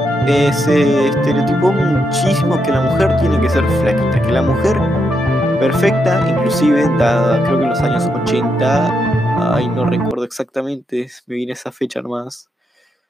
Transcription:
Already playing: ambient pad F3 A3 A4, synth texture A3 A4
0.05 ambient pad C3 D4, soft synth lead F5
0.21 acid bass C3
0.37 acid bass D3
0.68 acid bass F3, soft synth lead D5
0.84 acid bass A3
1.00 soft synth lead C5
1.16 acid bass D3
1.31 acid bass A3, soft synth lead F5
1.47 acid bass F3
1.79 acid bass D3
1.94 acid bass C3
2.26 acid bass D3, soft synth lead D5
2.42 acid bass F3
2.58 ambient pad E2 G3 E4, soft synth lead E5
2.73 acid bass C3
2.89 acid bass E3
3.21 acid bass G3, soft synth lead D5
3.37 acid bass A3
3.52 soft synth lead C5
3.68 acid bass E3
3.84 acid bass A3, soft synth lead C5
4.00 acid bass G3
4.15 soft synth lead D5, mid tom
4.31 acid bass E3
4.47 acid bass C3, soft synth lead C5
4.79 acid bass E3
4.95 acid bass G3
5.10 ambient pad F3 A4, soft synth lead D5
5.26 acid bass C3
5.42 acid bass E3
5.73 acid bass F3, soft synth lead E5
5.89 acid bass A3
6.05 soft synth lead E5
6.21 acid bass E3
6.36 acid bass A3, soft synth lead C5
6.52 acid bass F3
6.84 acid bass E3
7.00 acid bass C3
7.31 acid bass E3, soft synth lead D5
7.47 acid bass F3
7.63 ambient pad A#2 D4 A4, soft synth lead F5
7.79 acid bass D3
7.94 acid bass F3
8.26 acid bass A3
8.42 acid bass A#3
8.57 soft synth lead A5
8.73 acid bass F3
8.89 acid bass A#3
9.05 acid bass A3
9.13 mid tom
9.37 acid bass F3
9.52 acid bass D3
9.84 acid bass F3
10.00 acid bass A3

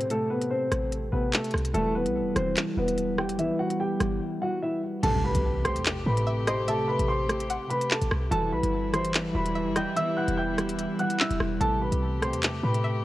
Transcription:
Already playing: 808-style bass A2
0.00 closed hi-hat
0.09 harp C3 A3 G4, grand piano A3 A4, closed hi-hat
0.30 grand piano B3 B4
0.42 closed hi-hat
0.50 grand piano C4 C5
0.71 808-style bass A1, harp C3 A3 G4, cross-stick, closed hi-hat
0.92 closed hi-hat
1.12 808-style bass A1, harp C3 A3 G4, grand piano B3 B4
1.33 grand piano A3 A4, clap, closed hi-hat
1.44 closed hi-hat
1.51 808-style bass C2, cross-stick, closed hi-hat
1.58 closed hi-hat
1.65 closed hi-hat
1.73 808-style bass E1, harp E3 G3 F#4, grand piano A3 A4, closed hi-hat
1.95 grand piano B3 B4
2.06 808-style bass B1, closed hi-hat
2.21 808-style bass E1
2.35 808-style bass E1, harp E3 G3 F#4, grand piano C4 C5, cross-stick, closed hi-hat
2.57 clap, closed hi-hat
2.76 808-style bass E1, harp E3 G3 F#4, grand piano B3 B4
2.88 closed hi-hat
2.98 closed hi-hat
3.18 harp E3 G3 F#4, grand piano G4 G5, cross-stick
3.29 808-style bass G1, closed hi-hat
3.39 808-style bass E1, harp E3 G3 B3, grand piano E4 E5, closed hi-hat
3.59 grand piano F#4 F#5
3.70 closed hi-hat
3.80 grand piano G4 G5
3.99 808-style bass G1, harp E3 G3 F#4, cross-stick, closed hi-hat
4.42 harp E3 G3 F#4, grand piano F#4 F#5
4.62 grand piano E4 E5
5.02 808-style bass A1, harp C3 A3 G4, string section C3 A3 G4, grand piano A4 A5, closed hi-hat, crash, impact
5.24 grand piano B4 B5
5.35 808-style bass C2, closed hi-hat
5.65 harp C3 A3 G4, grand piano C5 C6, cross-stick, closed hi-hat
5.76 808-style bass E2, closed hi-hat
5.85 clap, closed hi-hat
6.06 808-style bass A2, harp C3 A3 G4, grand piano B4 B5
6.17 closed hi-hat
6.27 synth pluck E5
6.46 harp C3 A3 G4, grand piano C5 C6, synth pluck D#5, cross-stick, closed hi-hat
6.67 harp C3 A3 G4, grand piano A4 A5, synth pluck E5, closed hi-hat
6.88 grand piano B4 B5
6.99 808-style bass A1, closed hi-hat
7.08 grand piano C5 C6
7.29 harp C3 A3 G4, cross-stick, closed hi-hat
7.40 closed hi-hat
7.50 synth pluck F#5, closed hi-hat
7.69 harp C3 A3 G4, grand piano B4 B5, closed hi-hat
7.81 closed hi-hat
7.91 grand piano A4 A5, clap
8.02 808-style bass A1, closed hi-hat
8.11 808-style bass C2, cross-stick
8.30 808-style bass E1, harp E3 G3 F#4, string section E3 G3 E4, grand piano A4 A5, closed hi-hat
8.53 808-style bass B1, grand piano B4 B5
8.63 808-style bass G1, closed hi-hat
8.93 harp E3 G3 F#4, grand piano C5 C6, cross-stick, closed hi-hat
9.05 closed hi-hat
9.14 clap, closed hi-hat
9.34 808-style bass E1, harp E3 G3 F#4, grand piano B4 B5
9.46 closed hi-hat
9.55 synth pluck E5
9.66 808-style bass G1
9.75 808-style bass E1, harp E3 G3 F#4, synth pluck D#5, grand piano G5 G6, cross-stick, closed hi-hat
9.96 harp E3 G3 B3, synth pluck E5, grand piano E5 E6, closed hi-hat
10.17 grand piano F#5 F#6
10.28 808-style bass E1, closed hi-hat
10.37 grand piano G5 G6
10.57 harp E3 G3 F#4, cross-stick, closed hi-hat
10.69 closed hi-hat
10.79 closed hi-hat
10.99 harp E3 G3 F#4, grand piano F#5 F#6, closed hi-hat
11.10 closed hi-hat
11.20 grand piano E5 E6, clap
11.31 808-style bass E1, closed hi-hat
11.40 808-style bass E1, cross-stick
11.60 808-style bass A1, harp C3 A3 G4, string section C3 A3 G4, grand piano A4 A5, closed hi-hat
11.82 grand piano B4 B5
11.92 808-style bass C2, closed hi-hat
12.22 harp C3 A3 G4, grand piano C5 C6, cross-stick, closed hi-hat
12.33 808-style bass E2, closed hi-hat
12.43 clap, closed hi-hat
12.63 808-style bass A2, harp C3 A3 G4, grand piano B4 B5
12.74 closed hi-hat
12.84 synth pluck E5

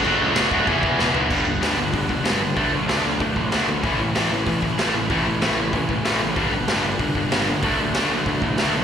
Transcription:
0.05 picked electric bass F#1, distorted electric guitar D3 F#3 A3 D4 F#4, crash
0.21 picked electric bass C#2
0.35 picked electric bass F#1, distorted electric guitar D3 F#3 A3 D4 F#4, snare, crash
0.51 picked electric bass F#1, distorted electric guitar D3 F#3 A3 D4 F#4, kick
0.67 picked electric bass E1, distorted electric guitar E2 B2 E3 B3 E4 G#4, kick, crash
0.83 kick
0.99 picked electric bass E1, distorted electric guitar E2 B2 E3 B3 E4 G#4, snare
1.15 picked electric bass B1, distorted electric guitar E2 B2 E3 B3 E4 G#4, floor tom
1.30 picked electric bass G1, distorted electric guitar G2 D3 G3 B3 D4, kick, crash
1.46 distorted electric guitar G2 D3
1.62 picked electric bass G1, distorted electric guitar G2 D3 G3, snare, open hi-hat
1.77 picked electric bass G1, distorted electric guitar G2 D3 G3 B3 D4
1.93 picked electric bass G1, distorted electric guitar G2 D3, kick, open hi-hat
2.09 distorted electric guitar G2 D3, kick
2.25 picked electric bass G1, distorted electric guitar G2 D3 G3, snare, open hi-hat
2.42 distorted electric guitar G2 D3
2.56 picked electric bass D2, distorted electric guitar D3 F#3 A3 D4, kick, open hi-hat
2.73 picked electric bass D2, distorted electric guitar D3 F#3 A3
2.88 picked electric bass D2, distorted electric guitar D3 F#3 A3 D4, snare, open hi-hat
3.04 distorted electric guitar D3 F#3 A3 D4
3.20 picked electric bass D2, distorted electric guitar D3 F#3 A3, kick, open hi-hat
3.36 picked electric bass A1, distorted electric guitar D3 F#3 A3, kick
3.52 picked electric bass D2, distorted electric guitar D3 F#3 A3 D4, snare, open hi-hat
3.68 picked electric bass D2, distorted electric guitar D3 F#3 A3
3.84 picked electric bass A1, distorted electric guitar A2 E3 A3 C#4 E4, kick, open hi-hat
4.00 distorted electric guitar A2 E3
4.15 picked electric bass A1, distorted electric guitar A2 E3 A3, snare, open hi-hat
4.31 picked electric bass A1, distorted electric guitar A2 E3 A3 C#4 E4
4.46 picked electric bass A1, distorted electric guitar A2 E3, kick, open hi-hat
4.62 distorted electric guitar A2 E3, kick
4.78 picked electric bass A1, distorted electric guitar A2 E3 A3, snare, open hi-hat
4.95 distorted electric guitar A2 E3
5.10 picked electric bass A1, distorted electric guitar A2 E3 A3 C#4 E4, kick, open hi-hat
5.26 picked electric bass A1, distorted electric guitar A2 E3
5.41 picked electric bass A1, distorted electric guitar A2 E3 A3, snare, open hi-hat
5.57 distorted electric guitar A2 E3 A3 C#4 E4
5.73 picked electric bass A1, distorted electric guitar A2 E3, kick, open hi-hat
5.89 picked electric bass E1, distorted electric guitar A2 E3, kick
6.05 picked electric bass A1, distorted electric guitar A2 E3 A3, snare, open hi-hat
6.20 picked electric bass A1, distorted electric guitar A2 E3
6.35 picked electric bass G1, distorted electric guitar G2 D3 G3 B3 D4, kick, open hi-hat
6.51 distorted electric guitar G2 D3
6.68 picked electric bass G1, distorted electric guitar G2 D3 G3, snare, open hi-hat
6.83 picked electric bass G1, distorted electric guitar G2 D3 G3 B3 D4
6.99 picked electric bass G1, distorted electric guitar G2 D3, kick, open hi-hat
7.15 distorted electric guitar G2 D3, kick
7.31 picked electric bass G1, distorted electric guitar G2 D3 G3, snare, open hi-hat
7.48 distorted electric guitar G2 D3
7.63 picked electric bass D2, distorted electric guitar D3 F#3 A3 D4, kick, open hi-hat
7.79 picked electric bass D2, distorted electric guitar D3 F#3 A3
7.94 picked electric bass D2, distorted electric guitar D3 F#3 A3 D4, snare, open hi-hat
8.10 distorted electric guitar D3 F#3 A3 D4
8.26 picked electric bass D2, distorted electric guitar D3 F#3 A3, kick, open hi-hat
8.42 picked electric bass A1, distorted electric guitar D3 F#3 A3, kick
8.58 picked electric bass D2, distorted electric guitar D3 F#3 A3 D4, snare, open hi-hat
8.75 picked electric bass B1, distorted electric guitar D3 F#3 A3

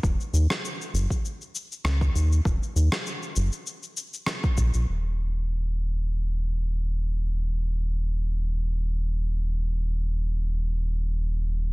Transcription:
0.03 analog synth bass D#1, kick, shaker
0.21 shaker
0.33 analog synth bass D#2, shaker
0.50 cross-stick, shaker
0.65 shaker
0.82 shaker
0.94 analog synth bass F#1, shaker
1.10 kick, shaker
1.25 shaker
1.42 shaker
1.55 shaker
1.72 shaker
1.84 analog synth bass C#2, cross-stick, shaker
2.01 kick, shaker
2.15 analog synth bass D#2, shaker
2.32 shaker
2.45 analog synth bass D#1, kick, shaker
2.63 shaker
2.76 analog synth bass D#2, shaker
2.92 cross-stick, shaker
3.07 shaker
3.23 shaker
3.36 analog synth bass F#1, shaker
3.53 shaker
3.67 shaker
3.83 shaker
3.97 shaker
4.14 shaker
4.26 cross-stick, shaker
4.44 kick, shaker
4.58 analog synth bass A#1, kick, shaker
4.74 analog synth bass A#1, shaker
4.88 analog synth bass D#1

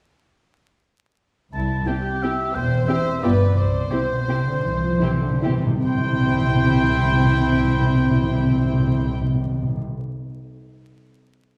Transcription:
1.53 cello section C2, double bass section C2, violin section E4, oboe A5
1.87 viola section C4 E4, violin section G4, oboe G5
2.22 viola section C4 E4, violin section G4, oboe E5
2.54 double bass section E1, cello section E2, violin section C5, oboe G5
2.88 viola section C4 E4, violin section G4 C5, oboe E5
3.23 double bass section G1, cello section G2, viola section B3 F4, violin section G4 B4, oboe D5
3.57 double bass section C2, cello section C3, violin section C5, oboe D5
3.87 timpani C3, oboe C5
3.91 cello section C3, viola section C4 E4, violin section G4
4.03 timpani C3
4.10 cello section B2, timpani C3
4.19 timpani C3
4.28 timpani C3, cello section C3, viola section C4 E4, violin section G4
4.44 timpani C3, cello section D3
4.52 timpani C3
4.59 timpani C3
4.64 double bass section C2, timpani C3, cello section E3
4.76 timpani C3
4.82 timpani C3, cello section F3
4.93 timpani C3
5.01 timpani C3, cello section E3, viola section C4 E4, violin section G4
5.11 timpani C3
5.20 timpani C3, cello section D3
5.30 timpani C3
5.38 timpani C3
5.43 cello section E3, viola section C4 E4, violin section G4
5.48 timpani C3
5.58 timpani C3
5.63 cello section C3, timpani C3
5.84 double bass section C2, cello section C3, timpani C3, viola section C4, violin section E4 G5, oboe C5
5.91 timpani C3
5.98 timpani C3
6.06 timpani C3
6.13 timpani C3
6.20 timpani C3
6.27 timpani C3
6.34 timpani C3
6.41 timpani C3
6.48 timpani C3
6.55 timpani C3
6.62 timpani C3
6.69 timpani C3
6.76 timpani C3
6.83 timpani C3
6.90 timpani C3
6.97 timpani C3
7.04 timpani C3
7.11 timpani C3
7.18 timpani C3
7.25 timpani C3
7.32 timpani C3
7.40 timpani C3
7.46 timpani C3
7.53 timpani C3
7.60 timpani C3
7.67 timpani C3
7.74 timpani C3
7.81 timpani C3
7.88 timpani C3
7.95 timpani C3
8.02 timpani C3
8.09 timpani C3
8.16 timpani C3
8.23 timpani C3
8.30 timpani C3
8.37 timpani C3
8.44 timpani C3
8.51 timpani C3
8.57 timpani C3
8.64 timpani C3
8.72 timpani C3
8.79 timpani C3
8.86 timpani C3
8.93 timpani C3
8.99 timpani C3
9.07 timpani C3
9.14 timpani C3
9.21 timpani C3
9.27 timpani C3
9.34 timpani C3
9.41 timpani C3
9.47 timpani C3
9.55 timpani C3
9.62 timpani C3
9.69 timpani C3
9.77 timpani C3

